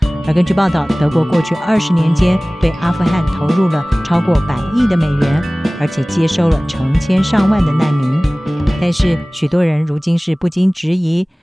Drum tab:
CC |------------------------------------------------------------|------------------------------------------------------------|------------------------------------------------------------|------------------------------------------------------------|
HH |x-----x-----x-----x-----x-----x-----x-----x-----x-----x-----|x-----x-----x-----x-----x-----x-----x-----x-----x-----x-----|x-----x-----x-----x-----x-----x-----x-----x-----x-----x-----|x-----x-----x-----x-----x-----x-----x-----x-----x-----------|
SD |------------------------o-----o-----o-----------------o-----|------o-----------------o-----------o-----------o-----------|------------------------o-----------o-----o-----o-----o-----|------o-----------------o-----------o-----------------o-----|
FT |------------------------------------------------------------|------------------------------------------------------------|------------------------------------------------------------|----------------------------------------------------------o-|
BD |o-----------------------------------------------------------|o-----------o-----------------o-----------------o-----------|o-----------------------------------------------------------|o-----------o-----------------o-----------------o-----------|

CC |---------x--------------------------------------------------|
HH |------------------------------------------------------------|
SD |o-----------------------------------------------------------|
FT |------------------------------------------------------------|
BD |o--------o--------------------------------------------------|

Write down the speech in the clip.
而根据报道，德国过去二十年间对阿富汗投入了超过百亿的美元，而且接收了成千上万的难民。但是，许多人如今是不禁质疑。